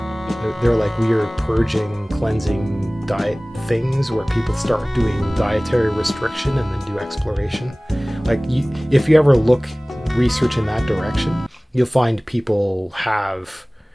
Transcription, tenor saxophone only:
0.00 2.07 F#3 loud
4.30 4.47 F#4 medium
4.49 4.87 C#4 medium
4.85 5.19 F#4 medium
5.22 5.73 E4 medium
5.74 7.14 E4 loud
10.09 10.26 F#4 medium
10.28 10.66 C4 loud
10.64 11.02 F#4 medium
11.00 11.46 E4 medium

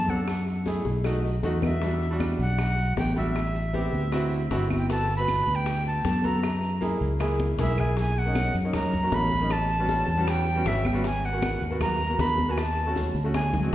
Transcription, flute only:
0.00 0.11 A5 loud
0.10 0.67 F#5 medium
1.64 2.17 E5 medium
2.41 2.94 F#5 medium
2.98 3.16 G5 medium
3.17 4.67 E5 medium
4.78 4.90 G5 medium
4.91 5.14 A5 medium
5.17 5.57 B5 loud
5.55 5.87 G5 medium
5.87 6.26 A5 medium
6.25 6.82 A#5 medium
7.61 7.82 E5 medium
7.80 7.98 G#5 medium
7.99 8.20 G#5 medium
8.19 8.56 F#5 medium
8.76 9.16 A#5 medium
9.14 9.54 B5 loud
9.52 10.31 A5 loud
10.30 10.69 G5 loud
10.67 10.88 E5 medium
10.87 11.05 G5 medium
11.06 11.27 G#5 loud
11.25 11.63 F#5 medium
11.82 12.17 A#5 loud
12.20 12.52 B5 loud
12.51 12.60 G#5 medium
12.59 13.08 A5 medium
13.35 13.71 G#5 medium

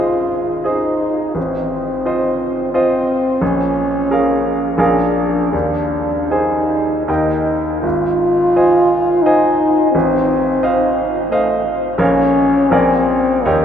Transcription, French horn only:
0.00 0.69 F4 medium
0.68 1.36 D#4 soft
1.37 2.71 C4 soft
2.73 3.44 C4 medium
3.42 4.51 C#4 medium
4.79 5.49 D4 medium
5.53 6.32 D4 soft
6.30 7.06 D#4 soft
7.06 7.82 D#4 soft
7.82 9.24 F4 medium
9.23 9.91 D#4 medium
9.92 11.02 C4 medium
11.30 11.62 A3 soft
11.99 12.72 C#4 medium
12.71 13.44 C4 medium
13.43 13.64 A#3 soft

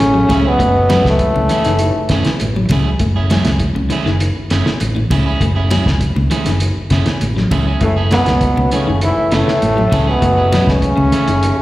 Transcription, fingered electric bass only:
0.01 0.24 A1 medium
0.30 0.53 C#2 medium
0.60 0.95 F#1 loud
1.05 1.28 C#2 medium
1.36 1.47 C#2 medium
1.67 1.90 F#1 loud
1.97 muted fingered electric bass stroke soft
2.10 2.22 F#1 medium
2.27 muted fingered electric bass stroke soft
2.41 2.64 A1 medium
2.70 2.93 C#2 medium
3.00 3.35 F#1 loud
3.47 3.70 C#2 medium
3.77 3.88 C#2 medium
4.06 4.29 F#1 loud
4.37 muted fingered electric bass stroke soft
4.51 4.63 F#1 medium
4.81 5.04 A1 medium
5.11 5.34 C#2 medium
5.41 5.76 F#1 loud
5.86 6.09 C#2 medium
6.17 6.28 C#2 medium
6.47 6.70 F#1 medium
6.77 muted fingered electric bass stroke soft
6.91 7.03 F#1 medium
7.07 muted fingered electric bass stroke soft
7.22 7.45 A1 medium
7.51 7.75 C#2 medium
7.81 8.17 F#1 loud
8.27 8.50 C#2 medium
8.58 8.69 C#2 medium
8.88 9.11 F#1 medium
9.18 muted fingered electric bass stroke soft
9.32 9.44 F#1 medium
9.63 9.86 A1 medium
9.92 10.15 C#2 medium
10.22 10.57 F#1 loud
10.67 10.91 C#2 medium
10.98 11.10 C#2 medium
11.28 11.51 F#1 loud
11.58 muted fingered electric bass stroke soft

